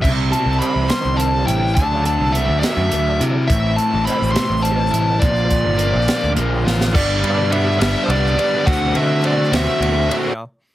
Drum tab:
CC |x-----------|------------|------------|------------|
RD |------------|------------|------------|------------|
HH |--x-x-x-x-x-|x-x-x-x-x-x-|x-x-x-x-x-x-|x-x-x-x-x---|
SD |------o-----|------o-----|------o-----|------o---oo|
BD |o-----------|o-----------|o-----------|o-o---------|

CC |x-----------|------------|
RD |--x-x-x-x-x-|x-x-x-x-x-x-|
HH |------------|------------|
SD |------o-----|------o-----|
BD |o-----------|o-----------|